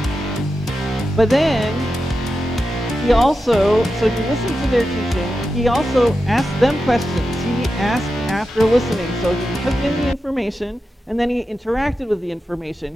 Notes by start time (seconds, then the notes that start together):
0.04 G1 G2 D3 G3, kick, ride
0.36 G1 G2 D3, ride
0.67 C2 C3 G3 C4, ride
0.99 G1 G2 D3, ride
1.30 G1 G2 D3 G3, snare, ride
1.61 F1 F2 C3 F3, ride
1.79 snare
1.94 ride
2.10 kick
2.26 ride
2.57 A#1 A#2 F3 A#3, kick, ride
2.89 D2 D3 A3 D4, ride
3.21 ride
3.52 F1 F2 C3 F3, ride
3.84 A#1 A#2 F3 A#3, snare, ride
4.17 ride
4.47 C2 C3 G3 C4, ride
4.64 kick
4.79 F2 F3 C4 F4, ride
5.11 G1 G2 D3 G3, kick, ride
5.43 G1 G2 D3, ride
5.74 C2 C3 G3 C4, ride
6.06 G1 G2 D3, ride
6.38 G1 G2 D3 G3, snare, ride
6.69 F1 F2 C3 F3, ride
7.02 ride
7.17 kick
7.33 ride
7.64 A#1 A#2 F3 A#3, kick, ride
7.96 D2 D3 A3 D4, ride
8.29 ride
8.60 F1 F2 C3 F3, ride
8.92 A#1 A#2 F3 A#3, snare, ride
9.24 ride
9.39 snare
9.55 C2 C3 G3 C4, ride
9.71 kick
9.86 F2 F3 C4 F4, high tom
10.03 floor tom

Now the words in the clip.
But then he also, so he listened to their teaching. He also asked them questions. He asked after listening. So he took in the information and then he interacted with the information.